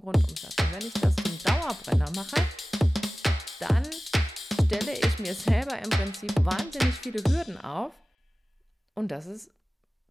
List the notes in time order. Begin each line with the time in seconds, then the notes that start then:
0.14 kick, tambourine
0.29 closed hi-hat
0.36 open hi-hat, tambourine
0.51 closed hi-hat, tambourine
0.59 kick, clap
0.73 closed hi-hat
0.81 open hi-hat, tambourine
0.95 snare, closed hi-hat, tambourine
1.03 kick
1.18 snare
1.25 snare, open hi-hat, tambourine
1.40 closed hi-hat, tambourine
1.48 kick, clap
1.62 closed hi-hat
1.70 open hi-hat, tambourine
1.84 closed hi-hat, tambourine
1.92 kick, tambourine
2.07 closed hi-hat
2.14 open hi-hat, tambourine
2.29 closed hi-hat, tambourine
2.36 kick, clap
2.51 closed hi-hat
2.59 open hi-hat, tambourine
2.73 snare, closed hi-hat, tambourine
2.81 kick, tambourine
2.96 snare, open hi-hat
3.03 snare, open hi-hat, tambourine
3.18 closed hi-hat, tambourine
3.25 kick, clap
3.40 closed hi-hat
3.47 open hi-hat, tambourine
3.62 closed hi-hat, tambourine
3.69 kick, tambourine
3.84 closed hi-hat
3.92 open hi-hat, tambourine
4.06 closed hi-hat, tambourine
4.14 kick, clap
4.29 closed hi-hat
4.36 open hi-hat, tambourine
4.51 snare, closed hi-hat, tambourine
4.59 kick
4.73 snare
4.81 snare, open hi-hat, tambourine
4.95 closed hi-hat, tambourine
5.03 kick, clap
5.18 closed hi-hat
5.25 open hi-hat, tambourine
5.40 closed hi-hat, tambourine
5.48 kick
5.62 closed hi-hat
5.70 open hi-hat
5.84 closed hi-hat
5.92 kick, clap
6.07 closed hi-hat
6.14 open hi-hat
6.29 snare, closed hi-hat
6.37 kick
6.51 snare, open hi-hat
6.59 snare, open hi-hat
6.73 closed hi-hat
6.81 kick, clap
6.96 closed hi-hat
7.03 open hi-hat
7.18 closed hi-hat
7.25 kick, crash